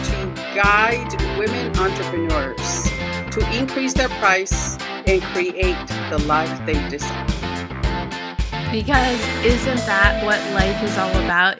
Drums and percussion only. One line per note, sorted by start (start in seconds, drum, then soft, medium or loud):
0.08 kick medium
0.08 closed hi-hat medium
0.36 closed hi-hat medium
0.64 kick medium
0.64 snare medium
0.64 closed hi-hat medium
0.91 closed hi-hat soft
1.19 kick medium
1.19 closed hi-hat medium
1.47 closed hi-hat medium
1.74 kick medium
1.74 snare medium
1.74 closed hi-hat medium
2.02 closed hi-hat soft
2.30 kick medium
2.30 closed hi-hat medium
2.58 closed hi-hat medium
2.85 kick medium
2.85 snare medium
2.85 closed hi-hat medium
3.13 closed hi-hat medium
3.40 kick medium
3.40 closed hi-hat medium
3.68 closed hi-hat soft
3.95 kick medium
3.95 snare loud
3.95 closed hi-hat medium
4.23 closed hi-hat soft
4.51 kick medium
4.51 closed hi-hat medium
4.79 closed hi-hat medium
5.07 kick loud
5.07 snare medium
5.07 closed hi-hat medium
5.35 closed hi-hat medium
5.63 kick loud
5.63 closed hi-hat medium
5.90 closed hi-hat medium
6.18 kick loud
6.18 snare medium
6.18 closed hi-hat medium
6.46 closed hi-hat medium
6.73 kick medium
6.73 closed hi-hat medium
7.01 closed hi-hat medium
7.28 kick loud
7.28 snare loud
7.28 closed hi-hat medium
7.56 closed hi-hat soft
7.83 kick loud
7.83 closed hi-hat medium
8.12 closed hi-hat soft
8.39 kick medium
8.39 snare soft
8.52 high tom soft
8.66 mid tom medium
8.80 floor tom medium
8.94 kick loud
8.94 crash loud
8.94 shaker medium
9.22 open hi-hat medium
9.22 shaker loud
9.49 kick loud
9.49 snare loud
9.49 shaker medium
9.77 open hi-hat medium
9.77 shaker medium
10.04 kick loud
10.04 shaker medium
10.31 open hi-hat medium
10.31 shaker loud
10.59 kick loud
10.59 snare loud
10.59 shaker medium
10.87 open hi-hat medium
10.87 shaker medium
11.01 shaker soft
11.14 kick medium
11.14 shaker medium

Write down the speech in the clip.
to guide women entrepreneurs to increase their price and create the life they decide. Because isn't that what life is all about